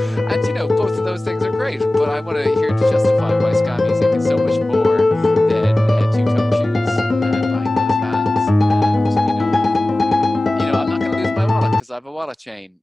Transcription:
0.00 2.62 A2 medium
0.17 0.30 B4 medium
0.31 0.43 B4 medium
0.44 0.56 B4 medium
0.70 0.82 A4 medium
0.83 0.96 A4 medium
0.98 1.11 A4 medium
1.26 1.39 A4 medium
1.41 1.52 A4 medium
1.53 1.65 A4 medium
1.80 1.92 A4 soft
1.94 2.05 A4 medium
2.06 2.18 A4 medium
2.31 2.43 A4 medium
2.45 2.55 A4 medium
2.56 2.67 A4 soft
2.69 5.60 A2 medium
2.81 2.90 C5 medium
2.91 3.03 C5 medium
3.04 3.16 C5 medium
3.18 4.61 E3 medium
3.29 3.39 C5 medium
3.40 3.52 C5 medium
3.53 3.64 C5 medium
3.66 5.12 E4 medium
3.78 3.87 C5 medium
3.89 4.00 C5 medium
4.02 4.12 C5 medium
4.12 4.60 B3 medium
4.25 4.36 C5 medium
4.37 4.46 C5 medium
4.47 4.60 C5 medium
4.61 5.64 B3 soft
4.73 4.83 A4 medium
4.85 4.97 A4 medium
4.98 5.11 A4 medium
5.11 5.63 E3 medium
5.24 5.35 A4 medium
5.36 5.49 A4 medium
5.50 5.63 A4 medium
5.63 8.43 A2 medium
5.77 5.87 D5 medium
5.89 5.99 D5 medium
6.00 6.12 D5 medium
6.14 7.54 B3 medium
6.26 6.37 D5 medium
6.38 6.49 D5 medium
6.52 6.61 D5 medium
6.64 8.01 F4 medium
6.75 6.85 F5 medium
6.87 6.97 F5 medium
6.98 7.08 F5 loud
7.10 7.53 C4 medium
7.22 7.31 F5 medium
7.33 7.41 F5 medium
7.43 7.54 F5 loud
7.54 8.47 C4 soft
7.65 7.75 A5 medium
7.76 7.88 A5 loud
7.89 8.00 A5 loud
8.02 8.48 F4 medium
8.13 8.24 A5 medium
8.26 8.35 A5 medium
8.36 8.47 A5 loud
8.47 11.33 G#2 medium
8.60 8.69 G#5 medium
8.70 8.81 G#5 medium
8.82 8.93 G#5 loud
8.94 10.35 B3 medium
9.05 9.15 G#5 medium
9.17 9.27 G#5 medium
9.28 9.40 G#5 medium
9.40 10.85 E4 medium
9.53 9.63 G#5 loud
9.64 9.74 G#5 loud
9.75 9.87 G#5 loud
9.89 10.34 C4 medium
10.00 10.10 G#5 loud
10.11 10.22 G#5 loud
10.23 10.35 G#5 loud
10.35 11.36 C4 soft
10.46 10.58 E5 medium
10.60 10.72 E5 medium
10.73 10.86 E5 loud
10.87 11.38 E4 medium
11.01 11.11 E5 medium
11.12 11.23 E5 medium
11.24 11.37 E5 loud
11.36 11.80 A2 medium
11.49 11.60 A5 medium
11.61 11.71 A5 loud
11.73 11.80 A5 loud

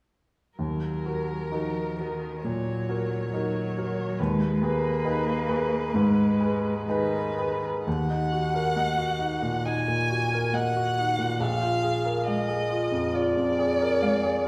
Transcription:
0.58 1.03 D#2 soft
0.58 1.47 F#3 soft
0.58 2.38 A#4 soft
1.06 1.47 F#4 soft
1.06 1.48 A#4 soft
1.52 1.99 F3 soft
1.52 1.93 D#4 soft
1.52 1.93 F#4 soft
1.52 1.94 A#4 soft
1.98 2.44 D#3 soft
1.98 2.39 F#4 soft
1.98 2.39 A#4 soft
2.42 2.87 A#2 soft
2.42 3.32 F#3 soft
2.42 4.20 C#5 soft
2.89 3.29 F#4 soft
2.89 3.29 A#4 soft
3.33 4.20 F#3 soft
3.33 3.72 D#4 soft
3.33 3.73 F#4 soft
3.33 3.73 A#4 soft
3.78 4.15 F#4 soft
3.78 4.16 A#4 soft
4.19 4.60 D#2 soft
4.19 4.63 G#3 soft
4.19 6.87 B4 soft
4.62 5.94 A#3 soft
4.62 5.00 G#4 soft
4.62 5.00 B4 soft
5.05 5.44 D#4 soft
5.05 5.44 G#4 soft
5.05 5.44 B4 soft
5.49 5.89 G#4 soft
5.49 5.89 B4 soft
5.93 6.39 G#2 soft
5.93 6.88 G#3 soft
6.40 6.84 G#4 soft
6.40 6.84 B4 soft
6.88 7.65 D#3 soft
6.88 7.34 D#4 soft
6.88 7.35 G#4 soft
6.88 7.64 B4 soft
6.88 7.35 B4 soft
7.39 7.83 G#4 soft
7.39 7.83 B4 soft
7.87 9.61 D#2 soft
7.87 9.67 F#5 medium
8.10 8.45 D#4 soft
8.32 8.67 F#4 soft
8.54 8.89 A#4 soft
8.76 9.43 A#3 soft
8.76 9.12 D#5 soft
8.98 9.34 F#4 soft
9.19 9.55 D#4 soft
9.42 9.78 A#2 soft
9.65 10.01 D#4 soft
9.65 10.55 G#5 medium
9.88 10.23 A#2 soft
10.10 10.45 F#4 soft
10.33 10.67 A#4 soft
10.53 11.18 A#3 soft
10.53 10.89 D#5 soft
10.53 11.42 F#5 medium
10.77 11.11 F#4 soft
10.98 11.32 D#4 soft
11.18 11.40 A#2 soft
11.40 13.12 A#1 soft
11.40 12.26 F5 medium
11.61 11.96 F4 soft
11.83 12.18 G#4 soft
12.05 12.40 A#4 soft
12.26 12.94 G#3 soft
12.26 13.17 D#5 medium
12.26 12.62 F5 soft
12.48 12.84 G#4 soft
12.70 13.06 F4 soft
12.91 13.28 F2 soft
13.14 13.49 F4 soft
13.14 14.48 D5 medium
13.37 13.72 F2 soft
13.58 13.93 G#4 soft
13.81 14.15 A#4 soft
14.02 14.48 G#3 soft
14.02 14.37 F5 soft
14.23 14.48 G#4 soft
14.44 14.48 F4 soft

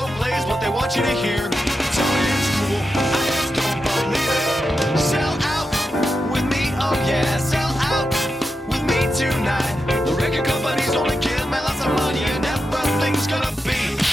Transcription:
0.00 0.94 F1 medium
0.00 0.94 F2 medium
0.00 0.97 F4 medium
0.00 1.01 A4 medium
0.00 0.32 C5 medium
0.31 0.48 C5 soft
0.31 0.47 F5 soft
0.31 0.47 A5 soft
0.49 0.80 E5 soft
0.49 0.80 A5 medium
0.66 0.96 G5 medium
0.82 1.13 C5 soft
0.82 1.13 F5 soft
0.97 1.93 A#1 medium
0.97 1.93 A#2 medium
0.97 1.86 F4 medium
0.97 1.87 A#4 medium
0.97 1.05 C#5 medium
1.06 1.91 D5 medium
1.96 2.92 G1 medium
1.96 2.92 G2 medium
1.96 2.85 B3 medium
1.96 2.86 D4 soft
1.96 2.86 F4 soft
1.96 2.86 G4 medium
1.96 2.87 D5 medium
2.95 4.90 C2 medium
2.95 4.90 C3 medium
2.95 3.84 E4 medium
2.95 3.85 G4 medium
2.95 3.86 C5 medium
3.95 4.84 E4 medium
3.95 4.27 G4 medium
3.95 4.29 A#4 medium
4.28 4.44 G4 soft
4.28 4.44 C5 soft
4.45 4.61 A#4 soft
4.45 4.61 E5 medium
4.62 4.78 A4 soft
4.62 4.77 D5 medium
4.79 5.10 G4 soft
4.79 5.10 C5 soft
4.93 5.89 D2 medium
4.93 5.89 D3 medium
4.93 5.82 F4 medium
4.93 5.83 A4 medium
4.93 5.84 D5 medium
5.93 6.88 G1 medium
5.93 6.88 G2 medium
5.93 5.99 A3 soft
5.93 6.82 D4 medium
5.93 6.82 F4 medium
5.93 6.82 G4 medium
5.93 6.83 D5 medium
5.99 6.85 B3 medium
6.91 8.85 C2 medium
6.91 8.85 C3 medium
6.91 7.80 E4 medium
6.91 7.80 G4 medium
6.91 7.81 C5 medium
7.89 8.78 E4 medium
7.89 8.79 G4 medium
7.89 8.80 C5 medium
8.88 10.82 F1 medium
8.88 10.82 F2 medium
8.88 9.77 F4 medium
8.88 9.78 A4 medium
8.88 8.96 A#4 medium
8.96 9.82 C5 medium
9.86 10.20 F4 medium
9.86 9.94 G#4 soft
9.86 10.21 C5 medium
9.94 10.20 A4 medium
10.22 10.37 E4 soft
10.22 10.37 A4 soft
10.38 10.69 G4 soft
10.38 10.69 C5 medium
10.71 11.02 C5 soft
10.71 11.02 F5 soft
10.87 11.82 D2 medium
10.87 11.82 D3 medium
10.87 11.75 F4 medium
10.87 11.76 A4 medium
10.87 10.94 C#5 medium
10.95 11.80 D5 medium
11.86 12.80 D2 medium
11.86 12.81 D3 medium
11.86 12.74 C4 medium
11.86 12.74 D4 medium
11.86 11.92 E4 soft
11.86 12.75 A4 medium
11.86 12.75 D5 medium
11.93 12.78 F#4 medium
12.83 13.41 G1 medium
12.83 13.41 G2 medium
12.83 13.41 D4 medium
12.83 13.41 G4 medium
12.83 13.41 B4 medium

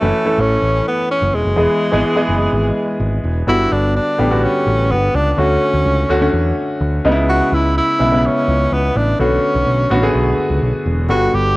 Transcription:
0.00 0.11 F#1 medium
0.00 0.25 E3 medium
0.00 0.02 A3 medium
0.00 0.42 A3 medium
0.00 0.17 A3 medium
0.00 0.02 C#4 medium
0.00 0.17 C#4 medium
0.00 0.17 E4 medium
0.00 1.59 F#4 loud
0.25 0.84 E3 medium
0.25 0.84 A3 medium
0.25 0.85 C#4 medium
0.25 0.85 A4 medium
0.38 0.56 A1 medium
0.38 0.87 C#4 loud
0.62 0.80 A1 medium
0.88 1.09 B3 medium
1.11 1.36 C#4 medium
1.22 1.31 F#1 medium
1.33 1.42 E1 medium
1.33 3.01 G#3 medium
1.45 1.54 F#1 medium
1.56 1.66 E1 medium
1.56 1.79 E3 medium
1.56 1.79 G#3 medium
1.56 1.79 B3 medium
1.56 1.79 G#4 medium
1.92 2.02 G#1 medium
1.92 2.07 E3 medium
1.92 2.07 G#3 medium
1.92 2.08 B3 medium
1.92 2.08 G#4 medium
2.16 2.75 E3 medium
2.16 2.75 G#3 medium
2.16 2.75 B3 medium
2.16 2.75 G#4 medium
2.29 2.46 F#1 medium
2.52 2.70 G#1 medium
3.00 3.18 G#1 medium
3.24 3.42 E1 medium
3.47 3.65 G1 medium
3.47 3.91 D3 medium
3.47 3.91 G3 medium
3.47 3.92 B3 medium
3.47 3.74 E4 loud
3.47 3.92 F#4 medium
3.71 3.98 G1 medium
3.71 3.95 D4 loud
3.96 4.45 D4 medium
4.18 4.46 A1 medium
4.18 4.26 D3 medium
4.18 4.26 G3 medium
4.18 4.26 B3 medium
4.18 4.27 G4 medium
4.30 4.89 D3 medium
4.30 4.89 G3 medium
4.30 4.89 B3 medium
4.30 4.90 F#4 medium
4.43 4.93 C#4 medium
4.67 4.92 A1 medium
4.90 5.08 G1 medium
4.90 5.17 B3 medium
5.14 5.32 C#2 medium
5.14 5.32 D4 medium
5.32 5.40 D4 medium
5.37 5.56 D2 medium
5.37 5.82 D3 medium
5.37 5.82 A3 medium
5.37 5.82 C#4 medium
5.37 6.34 C#4 medium
5.37 5.82 F#4 medium
5.74 5.83 D2 medium
5.85 6.03 C#2 medium
6.09 6.27 D2 medium
6.09 6.17 D3 medium
6.09 6.17 A3 medium
6.09 6.17 C#4 medium
6.09 6.17 F#4 medium
6.21 6.80 D3 medium
6.21 6.80 A3 medium
6.21 6.80 C#4 medium
6.21 6.80 F#4 medium
6.33 6.51 E2 medium
6.81 6.99 D2 medium
7.04 7.40 C#2 medium
7.04 7.81 C#3 medium
7.04 7.81 G#3 medium
7.04 7.81 B3 medium
7.04 7.11 D#4 medium
7.12 7.84 E4 loud
7.29 7.55 F#4 loud
7.52 7.79 C#2 loud
7.52 7.77 E4 loud
7.78 8.27 E4 medium
7.99 8.27 B1 medium
7.99 8.07 C#3 medium
7.99 8.07 G#3 medium
7.99 8.07 B3 medium
7.99 8.08 E4 medium
8.11 8.70 C#3 medium
8.11 8.70 G#3 medium
8.11 8.71 B3 medium
8.11 8.71 E4 medium
8.26 8.75 C#4 medium
8.48 8.66 C#2 medium
8.72 8.89 C#2 medium
8.72 8.98 B3 medium
8.95 9.13 A1 medium
8.95 9.19 D4 medium
9.19 9.37 B1 loud
9.19 9.63 D3 medium
9.19 9.63 A3 medium
9.19 9.63 B3 medium
9.19 10.11 C#4 medium
9.19 9.63 F#4 medium
9.55 9.64 B1 medium
9.67 9.85 B1 medium
9.90 10.08 A1 medium
9.90 9.98 D3 medium
9.90 9.98 A3 medium
9.90 9.98 B3 medium
9.90 9.98 F#4 medium
10.02 10.61 D3 medium
10.02 10.61 A3 medium
10.02 10.61 B3 medium
10.02 10.61 G#4 medium
10.14 10.32 B1 medium
10.38 muted picked electric bass stroke soft
10.50 10.59 C#2 medium
10.62 10.71 B1 medium
10.86 11.09 E1 medium
11.09 11.27 G1 loud
11.09 11.53 D3 medium
11.09 11.53 G3 medium
11.09 11.53 B3 medium
11.09 11.36 F#4 loud
11.09 11.54 F#4 medium
11.33 11.56 G1 medium
11.33 11.56 G4 loud

